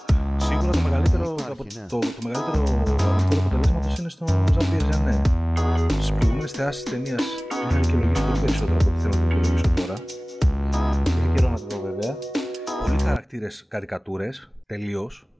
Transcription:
0.08 C#2, kick, closed hi-hat, shaker
0.40 B3 D#4 E4 G#4, closed hi-hat, shaker
0.61 shaker
0.73 E2, snare, closed hi-hat, shaker
1.06 kick, closed hi-hat, shaker
1.25 shaker
1.38 snare, closed hi-hat, shaker
1.70 closed hi-hat, shaker
1.89 closed hi-hat, shaker
2.02 snare, shaker
2.22 closed hi-hat
2.35 B3 D#4 E4 G#4, closed hi-hat, shaker
2.54 C#2, shaker
2.66 closed hi-hat, shaker
2.86 C#2, shaker
2.99 F#2 B3 D#4 E4 G#4, snare, closed hi-hat, shaker
3.19 snare, closed hi-hat, shaker
3.21 closed hi-hat
3.28 closed hi-hat, shaker
3.32 snare, closed hi-hat
3.51 C#2
3.64 kick, closed hi-hat, shaker
3.83 shaker
3.96 closed hi-hat, shaker
4.28 F#2, closed hi-hat, shaker
4.47 kick, closed hi-hat, shaker
4.60 snare, shaker
4.80 C#2, closed hi-hat
4.92 closed hi-hat, shaker
5.12 shaker
5.25 E2 F#4, kick, closed hi-hat, shaker
5.46 B4
5.57 B3 D#4 F#4 G#4, closed hi-hat, shaker
5.77 G#4, shaker
5.87 G#1 D#5, snare, closed hi-hat, shaker
6.22 F#4, kick, closed hi-hat, shaker
6.41 shaker
6.54 snare, closed hi-hat, shaker
6.86 snare, closed hi-hat, shaker
7.06 closed hi-hat, shaker
7.19 E4, snare, shaker
7.38 closed hi-hat
7.51 B3 C#4 D#4 F#4 G#4, closed hi-hat, shaker
7.70 E2 C#4, shaker
7.83 closed hi-hat, shaker
8.02 E2
8.15 G#1 B3 C#4 D#4 F#4 G#4, snare, closed hi-hat, shaker
8.35 snare, shaker
8.48 snare, shaker
8.58 closed hi-hat
8.67 E2
8.80 kick, closed hi-hat, shaker
9.00 shaker
9.12 E2, closed hi-hat, shaker
9.32 C#4
9.44 C#4, closed hi-hat, shaker
9.64 E2, kick, closed hi-hat, shaker
9.77 snare, shaker
9.97 closed hi-hat
10.08 closed hi-hat, shaker
10.28 shaker
10.41 C#2, kick, closed hi-hat, shaker
10.73 B3 D#4 E4 G#4, closed hi-hat, shaker
10.93 shaker
11.06 E2, snare, closed hi-hat, shaker
11.38 kick, closed hi-hat, shaker
11.57 shaker
11.70 snare, closed hi-hat, shaker
12.02 closed hi-hat, shaker
12.22 closed hi-hat, shaker
12.34 snare, shaker
12.54 closed hi-hat
12.67 B3 D#4 E4 G#4, closed hi-hat, shaker
12.87 C#2, shaker
12.99 closed hi-hat, shaker

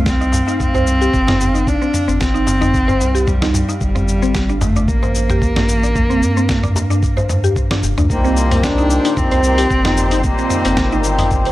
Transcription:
Already playing: C2 C4 F5
0.06 C4, kick, snare, shaker
0.21 D#4, shaker
0.32 darbuka tek, darbuka dum, shaker
0.47 D#4, darbuka ka, shaker
0.60 C4, kick, mid tom, shaker
0.74 C2 C5, darbuka tek, darbuka dum, shaker
0.87 shaker
1.01 G4, shaker
1.14 G1, kick, shaker
1.27 D#4, snare, mid tom, darbuka ka, darbuka tek, darbuka dum, shaker
1.41 shaker
1.55 D#4, shaker
1.67 D4, kick, shaker
1.82 C4, shaker
1.94 mid tom, shaker
2.08 G1 C4, shaker
2.21 C4, kick, snare, shaker
2.34 D#4, shaker
2.47 darbuka tek, darbuka dum, shaker
2.61 D#4, mid tom, darbuka ka, shaker
2.74 kick, shaker
2.88 C5, darbuka ka, darbuka tek, darbuka dum, shaker
3.00 C2, darbuka tek, shaker
3.15 G4, shaker
3.27 G3, kick, mid tom, shaker
3.42 D#4, snare, darbuka tek, shaker
3.54 darbuka dum, shaker
3.69 D#4, darbuka tek, shaker
3.81 G1 G3, kick, shaker
3.95 C4, mid tom, shaker
4.08 shaker
4.22 C4, shaker
4.35 kick, snare, shaker
4.49 D4, shaker
4.61 A3, mid tom, darbuka tek, darbuka dum, shaker
4.76 D4, darbuka ka, shaker
4.88 A1 A#3, kick, shaker
5.03 C5, darbuka tek, darbuka dum, shaker
5.15 shaker
5.30 G4, mid tom, shaker
5.42 kick, shaker
5.56 D4, snare, darbuka ka, darbuka tek, darbuka dum, shaker
5.69 shaker
5.83 D4, shaker
5.95 kick, mid tom, shaker
6.10 C4, shaker
6.23 G2, shaker
6.37 C4, shaker
6.49 kick, snare, shaker
6.63 D4, mid tom, shaker
6.76 darbuka tek, darbuka dum, shaker
6.90 D4, darbuka ka, shaker
7.03 kick, shaker
7.17 C5, darbuka ka, darbuka tek, darbuka dum, shaker
7.29 mid tom, darbuka tek, shaker
7.44 G4, shaker
7.56 kick, shaker
7.71 D4, snare, darbuka tek, shaker
7.83 F1, darbuka ka, darbuka dum, shaker
7.98 D2 D4, mid tom, darbuka tek, shaker
8.08 C2 A#2 D#3 G3 A#3 C4 G4 C5, kick, shaker
8.12 C4
8.24 C4, shaker
8.37 shaker
8.51 C4, closed hi-hat, mid tom, shaker
8.63 D4, kick, snare, shaker
8.78 D#4, shaker
8.90 shaker
9.05 D#4, closed hi-hat, shaker
9.17 C4, kick, mid tom, shaker
9.31 C2 C5, closed hi-hat, shaker
9.43 A#2 D#3 G3 C4, shaker
9.58 G4, closed hi-hat, shaker
9.70 G1 A#2 D#3 G3 C4, kick, shaker
9.85 D#4, snare, closed hi-hat, mid tom, shaker
9.97 shaker
10.11 D#4, closed hi-hat, shaker
10.23 A#2 D#3 G3 A#3 C4, kick, shaker
10.38 C4, shaker
10.50 mid tom, shaker
10.65 G1 C4, closed hi-hat, shaker
10.77 kick, snare, shaker
10.92 D#4, shaker
11.04 shaker
11.19 D#4, closed hi-hat, mid tom, shaker
11.31 kick, shaker
11.45 C5, closed hi-hat, shaker

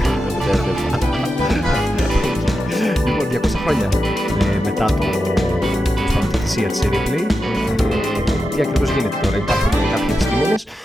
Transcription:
0.03 G1 C3 D3 G3 C4 D4 F4 G4 A4 D5 A5, kick, closed hi-hat
0.16 muted clean electric guitar stroke
0.27 muted clean electric guitar stroke, closed hi-hat
0.40 C2 C4 F4 G4 D5, snare, closed hi-hat
0.52 C2, muted clean electric guitar stroke, kick, snare
0.64 C4 F4 G4 D5
0.76 D2 C4 F4 G4 D5, closed hi-hat
0.90 muted clean electric guitar stroke, closed hi-hat
1.00 C2 C3 D3 G3 B3 C4 E4 G4 B4 G5, muted clean electric guitar stroke, kick, closed hi-hat
1.13 C3 B3 E4 G4 D5
1.25 D3 B3 C4 D4, muted clean electric guitar stroke, closed hi-hat
1.38 D2 G3 B3 E4 B4, muted clean electric guitar stroke, closed hi-hat
1.50 E2 E3 G#3 D4 F4 G#4 G#5, kick, snare
1.62 G#3 B3 F4 B4, muted clean electric guitar stroke, closed hi-hat
1.74 G#1 B3 F4 G#4 D5, open hi-hat
1.86 muted clean electric guitar stroke, closed hi-hat
1.98 A1 E3 G3 A3 B3 D4 G4 B4 D5 A5, muted clean electric guitar stroke, kick, crash
2.10 A3 D4 G4 B4, closed hi-hat
2.23 A3 D4 G4 B4, closed hi-hat
2.35 A1, muted clean electric guitar stroke, closed hi-hat
2.46 B1, muted clean electric guitar stroke, kick, snare
2.58 muted clean electric guitar stroke, closed hi-hat
2.71 E3 A3 B3 D4 G4, closed hi-hat
2.83 E3 A3 B3 D4 G4, muted clean electric guitar stroke, closed hi-hat
2.95 D2, muted clean electric guitar stroke, kick, closed hi-hat
3.07 A3 D4 G4 B4
3.19 muted clean electric guitar stroke, closed hi-hat
3.31 muted clean electric guitar stroke, closed hi-hat
3.43 A2, muted clean electric guitar stroke, kick, snare
3.55 A3 D4 G4 B4
3.68 D2 A3 D4 G4 B4, open hi-hat
3.80 G1, muted clean electric guitar stroke, closed hi-hat
3.91 A1 E3 A3 B3 D4 G4 B5, muted clean electric guitar stroke, kick, closed hi-hat
4.03 A3 D4 G4 B4, closed hi-hat
4.15 A3 D4 G4 B4, closed hi-hat
4.28 A1, muted clean electric guitar stroke, snare, closed hi-hat
4.40 A1, muted clean electric guitar stroke, kick, snare
4.52 muted clean electric guitar stroke, closed hi-hat
4.63 E3 A3 B3 D4 A4 F#5, closed hi-hat
4.75 E3 A3 B3 D4 G4, muted clean electric guitar stroke, closed hi-hat
4.88 D2 E5, muted clean electric guitar stroke, kick, closed hi-hat
5.02 A3 D4 G4 B4, closed hi-hat
5.12 B3 G4 C#5, muted clean electric guitar stroke, closed hi-hat
5.25 muted clean electric guitar stroke, closed hi-hat
5.37 B1 C#4 A4 D5, muted clean electric guitar stroke, kick, snare
5.49 muted clean electric guitar stroke, closed hi-hat
5.61 A1 G3 A3 B3 C#4 F#4 G4 B4 C#5 F#5, open hi-hat
5.74 muted clean electric guitar stroke, closed hi-hat
5.86 muted clean electric guitar stroke, kick, closed hi-hat
5.97 G3 C#4 F#4 B4, closed hi-hat
6.09 G3 C#4 F#4 B4, closed hi-hat
6.21 A1, muted clean electric guitar stroke, snare, closed hi-hat
6.34 A1, muted clean electric guitar stroke, kick, snare
6.46 muted clean electric guitar stroke, closed hi-hat
6.57 F#3 A3 B3 C#4 G4, closed hi-hat
6.69 A3 B3 C#4 F#4 G4, muted clean electric guitar stroke, closed hi-hat
6.82 B1, muted clean electric guitar stroke, kick, closed hi-hat
6.93 G3 C#4 F#4 B4, closed hi-hat
7.06 muted clean electric guitar stroke, closed hi-hat
7.18 muted clean electric guitar stroke, closed hi-hat
7.30 A2, muted clean electric guitar stroke, kick, snare
7.42 G3 C#4 F#4 B4
7.55 A1 G3 C#4 F#4 B4, open hi-hat
7.67 F#1, muted clean electric guitar stroke, closed hi-hat
7.79 E1 E3 G3 G#3 C4 D4 G4 D5 E5 C6, muted clean electric guitar stroke, kick, closed hi-hat
7.84 G#3
7.91 G#3 D4 G4 C5, closed hi-hat
8.03 G#3 D4 G4 C5, closed hi-hat
8.15 E1, muted clean electric guitar stroke, closed hi-hat
8.27 E1, muted clean electric guitar stroke, kick, snare
8.39 muted clean electric guitar stroke, closed hi-hat
8.51 E3 G#3 C4 D4 E4, closed hi-hat
8.63 E3 G#3 C4 D4 G4, muted clean electric guitar stroke, closed hi-hat
8.75 E1, muted clean electric guitar stroke, kick, closed hi-hat
8.88 G#3 C4 D4 G4 C5, closed hi-hat
9.00 muted clean electric guitar stroke, closed hi-hat
9.12 G#3 C4 G4 C5, muted clean electric guitar stroke, closed hi-hat
9.23 G#1, muted clean electric guitar stroke, kick, snare
9.36 muted clean electric guitar stroke
9.48 G1 G3 G#3 C4 D4 E4 G4 C5, open hi-hat
9.61 muted clean electric guitar stroke, closed hi-hat
9.72 A1 E3 A3 B3 D4 G4 A4 D5 G5 B5, muted clean electric guitar stroke, kick, closed hi-hat
9.84 A3 D4 G4 B4
9.96 A3 D4 G4 B4, closed hi-hat
10.08 A1 E4 E5, muted clean electric guitar stroke, snare, closed hi-hat
10.21 B1 G4 G5, muted clean electric guitar stroke, kick, snare
10.33 muted clean electric guitar stroke
10.44 E3 A3 B3 D4 G4, closed hi-hat

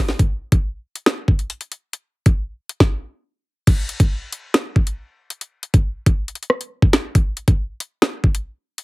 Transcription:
0.09 snare
0.19 kick, closed hi-hat
0.52 kick, closed hi-hat
0.95 closed hi-hat
1.06 finger snap, snare, closed hi-hat
1.28 kick
1.39 closed hi-hat
1.50 closed hi-hat
1.61 closed hi-hat
1.72 closed hi-hat
1.93 closed hi-hat
2.26 kick, closed hi-hat
2.69 closed hi-hat
2.80 kick, snare
3.67 kick, closed hi-hat, crash
3.89 closed hi-hat
4.00 kick, closed hi-hat
4.32 closed hi-hat
4.54 finger snap, snare, closed hi-hat
4.76 kick
4.87 closed hi-hat
5.30 closed hi-hat
5.41 closed hi-hat
5.63 closed hi-hat
5.74 kick, closed hi-hat
6.06 kick, closed hi-hat
6.28 closed hi-hat
6.35 closed hi-hat
6.43 closed hi-hat
6.50 cross-stick
6.61 closed hi-hat
6.82 kick
6.93 finger snap, snare
7.15 kick, closed hi-hat
7.37 closed hi-hat
7.48 kick, closed hi-hat
7.80 closed hi-hat
8.02 finger snap, snare, closed hi-hat
8.24 kick
8.35 closed hi-hat
8.78 closed hi-hat

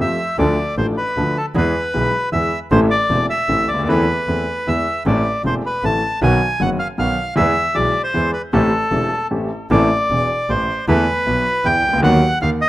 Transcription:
0.00 F2 F3 A3 C4 G4 E5
0.38 D2 D3 F3 A3 D4 A4 D5
0.77 A1 A2 F3 A3 D4 A4 C5
0.97 B4
1.16 D2 D3 F3 A3 D4 A4
1.37 A4
1.55 E2 E3 G#3 B3 G#4 B4
1.94 B1 B2 E3 G#3 B3 G#4
2.32 E2 E3 G#3 B3 G#4 E5
2.71 A1 A2 E3 A3 C4 A4 C5
2.90 D5
3.10 E1 E2 E3 A3 C4 A4
3.30 E5
3.49 A1 A2 E3 A3 C4 A4
3.68 D2 D5
3.74 C#2
3.79 D2
3.83 D#2
3.88 E2 E3 A3 C4 A4 B4
4.28 E2 E3 A3 C4 A4
4.67 E2 E3 G#3 B3 G#4 E5
5.06 A1 A2 E3 A3 C4 A4 D5
5.44 E1 E2 E3 A3 C4 A4 C5
5.66 B4
5.83 A1 A2 E3 A3 C4 A4 A5
6.22 B1 B2 D#3 F#3 B3 F#4 G#5
6.60 F#1 F#2 D#3 F#3 B3 F#4 F#5
6.79 F5
6.98 B1 B2 D#3 F#3 B3 F#4 F5
7.36 E2 E3 G#3 B3 G#4 E5
7.74 B1 B2 E3 G#3 B3 G#4 D5
8.04 C5
8.14 E2 E3 G#3 B3 G#4
8.33 B4
8.53 A1 A2 E3 A3 C4 G4 A4
8.91 E1 E2 E3 A3 C4 G4
9.31 A1 A2 E3 A3 C4 G4
9.71 A1 A2 E3 A3 C4 A4 D5
10.10 E1 E2
10.49 A1 A2 C5
10.88 E2 E3 A3 B3 A4 B4
11.27 B1 B2
11.65 E2 E3 G5
11.84 C2 C#2
11.93 C#2
11.98 D2
12.02 D#2 D#3 F#3 B3 F#4 F#5
12.41 D#2 D#3 F5
12.62 D#5

